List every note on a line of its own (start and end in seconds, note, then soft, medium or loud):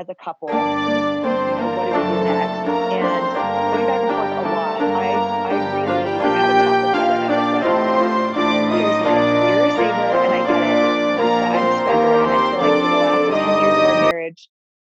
0.47 1.15 G1 medium
0.47 1.89 A#3 medium
0.47 1.90 D4 medium
0.47 1.91 G4 soft
0.47 1.20 D6 loud
0.52 1.15 G2 medium
0.52 1.13 G2 medium
0.52 0.60 A#3 medium
0.52 1.26 D4 medium
0.52 1.20 D5 medium
0.87 0.95 A#3 medium
1.23 1.87 G1 medium
1.23 1.84 G2 medium
1.23 1.87 G2 medium
1.23 1.31 A#3 medium
1.23 1.60 C4 medium
1.23 1.59 C5 medium
1.23 1.59 C6 medium
1.58 1.67 A#3 medium
1.58 1.95 A#3 medium
1.58 1.95 A#4 medium
1.58 1.95 A#5 loud
1.91 2.58 F#1 medium
1.91 3.32 C4 medium
1.91 3.33 D4 medium
1.91 2.02 D4 medium
1.91 3.33 A4 medium
1.91 2.66 A5 loud
1.95 2.55 F#2 medium
1.95 2.58 F#2 medium
1.95 2.69 A3 medium
1.95 2.65 A4 medium
2.29 2.37 D4 medium
2.65 3.29 F#1 medium
2.65 3.27 F#2 medium
2.65 3.29 F#2 medium
2.65 3.03 A#3 medium
2.65 2.74 D4 medium
2.65 3.02 A#4 medium
2.65 3.01 A#5 loud
3.01 3.39 C4 medium
3.01 3.09 D4 medium
3.01 3.37 C5 medium
3.01 3.37 C6 loud
3.34 4.00 G1 medium
3.34 6.17 A#3 medium
3.34 6.18 D4 medium
3.34 3.44 D4 medium
3.34 6.19 G4 medium
3.34 4.09 A#4 medium
3.34 4.09 A#5 loud
3.38 4.01 G2 medium
3.38 3.98 G2 medium
3.38 4.12 A#3 medium
3.72 3.80 D4 medium
4.08 4.72 G1 medium
4.08 4.72 G2 medium
4.08 4.69 G2 medium
4.08 4.44 G3 medium
4.08 4.17 D4 medium
4.08 4.45 G4 medium
4.08 4.44 G5 medium
4.44 4.80 A3 medium
4.44 4.52 D4 medium
4.44 4.80 A4 medium
4.44 4.79 A5 loud
4.78 5.42 G1 medium
4.78 5.40 G2 medium
4.78 5.42 G2 medium
4.78 5.53 A#3 medium
4.78 4.86 D4 medium
4.78 5.49 A#4 medium
4.78 5.50 A#5 loud
5.14 5.22 D4 medium
5.50 6.15 G1 medium
5.50 6.12 G2 medium
5.50 6.15 G2 medium
5.50 5.88 G3 medium
5.50 5.58 D4 medium
5.50 5.87 G4 medium
5.50 5.86 G5 loud
5.86 6.06 F3 medium
5.86 5.95 D4 medium
5.86 6.05 F4 medium
5.86 6.04 F5 medium
6.05 6.23 G3 medium
6.05 6.12 G4 medium
6.05 6.23 G5 loud
6.19 6.86 A#1 medium
6.19 7.59 A#3 medium
6.19 7.59 D4 medium
6.19 7.60 F4 medium
6.19 6.93 G6 loud
6.23 6.86 A#2 medium
6.23 6.83 A#2 medium
6.23 6.31 D4 medium
6.23 6.95 G4 loud
6.23 6.93 G5 loud
6.59 6.67 D4 medium
6.94 7.57 A#1 medium
6.94 7.57 A#2 medium
6.94 7.54 A#2 medium
6.94 7.02 D4 medium
6.94 7.28 F4 medium
6.94 7.30 F5 medium
6.94 7.29 F6 medium
7.28 7.63 D4 loud
7.28 7.37 D4 medium
7.28 7.64 D5 medium
7.28 7.64 D6 loud
7.61 8.27 A1 medium
7.61 9.01 C4 medium
7.61 8.10 C4 loud
7.61 9.02 D#4 medium
7.61 9.02 F4 medium
7.61 8.35 C5 medium
7.61 8.34 C6 loud
7.65 8.28 A2 loud
7.65 8.25 A2 medium
7.65 7.74 F4 medium
8.01 8.09 F4 medium
8.35 8.98 A1 medium
8.35 8.96 A2 medium
8.35 8.99 A2 medium
8.35 8.73 D4 medium
8.35 8.44 F4 medium
8.35 8.71 D5 medium
8.35 8.70 D6 loud
8.70 9.05 D#4 medium
8.70 8.79 F4 medium
8.70 9.06 D#5 loud
8.70 9.05 D#6 loud
9.03 9.69 A#1 loud
9.03 9.69 A#2 medium
9.03 11.84 A#3 medium
9.03 11.84 D4 medium
9.03 9.75 D4 loud
9.03 9.14 F4 medium
9.03 11.85 F4 medium
9.03 9.77 D5 loud
9.03 9.75 D6 loud
9.08 9.67 A#2 medium
9.41 9.49 F4 medium
9.76 10.40 A#1 medium
9.76 10.40 A#2 medium
9.76 10.37 A#2 medium
9.76 10.14 A#3 loud
9.76 9.85 F4 medium
9.76 10.12 A#4 loud
9.76 10.12 A#5 loud
10.11 10.47 C4 loud
10.11 10.21 F4 medium
10.11 10.48 C5 loud
10.11 10.47 C6 loud
10.46 11.10 A#1 medium
10.46 11.10 A#2 loud
10.46 11.08 A#2 medium
10.46 11.19 D4 loud
10.46 10.56 F4 medium
10.46 11.18 D5 medium
10.46 11.17 D6 loud
10.83 10.91 F4 medium
11.18 11.81 A#1 loud
11.18 11.81 A#2 loud
11.18 11.78 A#2 medium
11.18 11.55 A#3 medium
11.18 11.27 F4 medium
11.18 11.54 A#4 loud
11.18 11.53 A#5 loud
11.53 11.89 C4 loud
11.53 11.62 F4 medium
11.53 11.89 C5 medium
11.53 11.89 C6 loud
11.86 12.56 D#2 medium
11.86 12.56 A#3 medium
11.86 12.24 A#3 loud
11.86 14.11 G4 medium
11.86 12.56 G4 medium
11.86 12.24 A#4 medium
11.86 12.24 A#5 loud
11.90 12.57 D#2 medium
12.24 12.63 C4 loud
12.24 12.60 C5 loud
12.24 12.59 C6 loud
12.60 13.30 F1 medium
12.60 13.30 F2 medium
12.60 13.28 F2 medium
12.60 13.32 D4 loud
12.60 13.31 A4 medium
12.60 13.30 D5 loud
12.60 13.30 D6 loud
13.31 14.02 G1 medium
13.31 13.98 G2 medium
13.31 14.02 G2 loud
13.31 14.11 D#4 loud
13.31 14.11 G4 loud
13.31 14.11 D#5 loud
13.31 14.11 D#6 loud
14.03 14.11 D#2 loud
14.03 14.11 D#2 medium
14.03 14.11 D#2 loud